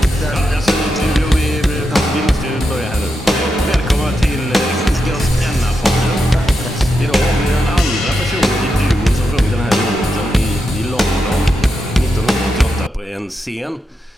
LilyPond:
<<
  \new Staff \with { instrumentName = "Upright bass" } { \clef bass \time 4/4 \key f \major \tempo 4 = 93 f,,8 f,,8 f,,8 f,,8 d,8 f,,8 e,8 d,8 | d,8 d,8 d,8 d,8 c,8 d,8 f,8 e,,8 | e,,8 e,,8 e,,8 e,,8 d,8 e,,8 e,,8 e,,8 | g,,8 g,,8 g,,8 g,,8 f,,8 g,,8 g,,8 g,,8 |
f,,8 f,,8 f,,8 f,,8 d,8 f,,8 c,8 d,8 | }
  \new DrumStaff \with { instrumentName = "Drums" } \drummode { \time 4/4 <hho bd>8 hho8 <hho sn>8 hho16 bd16 <hho bd>8 <hho bd>8 <hho sn>8 <hho bd>8 | hho8 hho8 <hho sn>8 hho16 bd16 <hho bd>8 <hho bd>8 <hho sn>8 <hho bd>8 | hho8 hho8 <hho sn>8 hho16 bd16 <hho bd>8 <hho bd>8 <hho sn>8 hho8 | <cymc bd>8 hho8 <hho sn>8 hho16 bd16 <hho bd>8 <hho bd>8 <hho sn>8 hho8 |
<hho bd>8 hho8 <hho sn>8 hho16 bd16 <hho bd>8 <hho bd>8 <hho sn>8 <hho bd>8 | }
>>